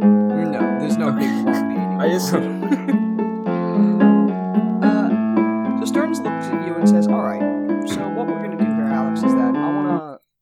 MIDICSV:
0, 0, Header, 1, 2, 480
1, 0, Start_track
1, 0, Time_signature, 6, 3, 24, 8
1, 0, Tempo, 580271
1, 2396, Tempo, 551978
1, 4316, Tempo, 571973
1, 6236, Tempo, 596421
1, 7196, Tempo, 630915
1, 7676, Tempo, 680272
1, 8233, End_track
2, 0, Start_track
2, 0, Title_t, "Nylon-string guitar"
2, 0, Program_c, 0, 24
2, 10, Note_on_c, 0, 44, 76
2, 245, Note_on_c, 0, 59, 66
2, 483, Note_off_c, 0, 59, 0
2, 492, Note_on_c, 0, 59, 66
2, 496, Note_on_c, 0, 64, 92
2, 705, Note_off_c, 0, 59, 0
2, 707, Note_off_c, 0, 64, 0
2, 709, Note_off_c, 0, 44, 0
2, 737, Note_on_c, 0, 45, 78
2, 968, Note_on_c, 0, 61, 66
2, 1203, Note_off_c, 0, 61, 0
2, 1211, Note_on_c, 0, 61, 65
2, 1217, Note_on_c, 0, 64, 94
2, 1425, Note_off_c, 0, 61, 0
2, 1427, Note_off_c, 0, 64, 0
2, 1430, Note_off_c, 0, 45, 0
2, 1451, Note_on_c, 0, 42, 82
2, 1687, Note_on_c, 0, 69, 97
2, 1931, Note_on_c, 0, 64, 72
2, 2069, Note_off_c, 0, 69, 0
2, 2170, Note_on_c, 0, 69, 70
2, 2411, Note_on_c, 0, 57, 70
2, 2637, Note_off_c, 0, 69, 0
2, 2641, Note_off_c, 0, 64, 0
2, 2648, Note_on_c, 0, 69, 71
2, 2843, Note_off_c, 0, 42, 0
2, 2880, Note_off_c, 0, 69, 0
2, 2882, Note_off_c, 0, 57, 0
2, 2885, Note_on_c, 0, 41, 88
2, 3132, Note_on_c, 0, 56, 72
2, 3345, Note_off_c, 0, 56, 0
2, 3355, Note_on_c, 0, 56, 69
2, 3357, Note_on_c, 0, 61, 97
2, 3569, Note_off_c, 0, 56, 0
2, 3569, Note_off_c, 0, 61, 0
2, 3574, Note_off_c, 0, 41, 0
2, 3599, Note_on_c, 0, 42, 91
2, 3828, Note_on_c, 0, 57, 78
2, 4064, Note_off_c, 0, 57, 0
2, 4074, Note_on_c, 0, 57, 68
2, 4078, Note_on_c, 0, 61, 100
2, 4291, Note_off_c, 0, 57, 0
2, 4294, Note_off_c, 0, 61, 0
2, 4298, Note_off_c, 0, 42, 0
2, 4312, Note_on_c, 0, 45, 90
2, 4535, Note_on_c, 0, 64, 102
2, 4771, Note_on_c, 0, 60, 78
2, 4924, Note_off_c, 0, 64, 0
2, 5023, Note_on_c, 0, 64, 77
2, 5275, Note_on_c, 0, 52, 76
2, 5498, Note_off_c, 0, 64, 0
2, 5504, Note_off_c, 0, 60, 0
2, 5508, Note_on_c, 0, 64, 69
2, 5714, Note_off_c, 0, 45, 0
2, 5748, Note_off_c, 0, 64, 0
2, 5750, Note_on_c, 0, 44, 82
2, 5752, Note_off_c, 0, 52, 0
2, 5981, Note_on_c, 0, 64, 93
2, 6243, Note_on_c, 0, 62, 71
2, 6374, Note_off_c, 0, 64, 0
2, 6476, Note_on_c, 0, 64, 74
2, 6712, Note_on_c, 0, 52, 64
2, 6941, Note_off_c, 0, 64, 0
2, 6951, Note_on_c, 0, 64, 65
2, 6955, Note_off_c, 0, 62, 0
2, 7163, Note_off_c, 0, 44, 0
2, 7196, Note_off_c, 0, 64, 0
2, 7197, Note_off_c, 0, 52, 0
2, 7199, Note_on_c, 0, 45, 76
2, 7438, Note_on_c, 0, 52, 64
2, 7674, Note_off_c, 0, 52, 0
2, 7682, Note_on_c, 0, 52, 56
2, 7686, Note_on_c, 0, 60, 83
2, 7891, Note_off_c, 0, 52, 0
2, 7892, Note_off_c, 0, 60, 0
2, 7893, Note_off_c, 0, 45, 0
2, 7906, Note_on_c, 0, 50, 74
2, 8153, Note_on_c, 0, 53, 58
2, 8233, Note_off_c, 0, 50, 0
2, 8233, Note_off_c, 0, 53, 0
2, 8233, End_track
0, 0, End_of_file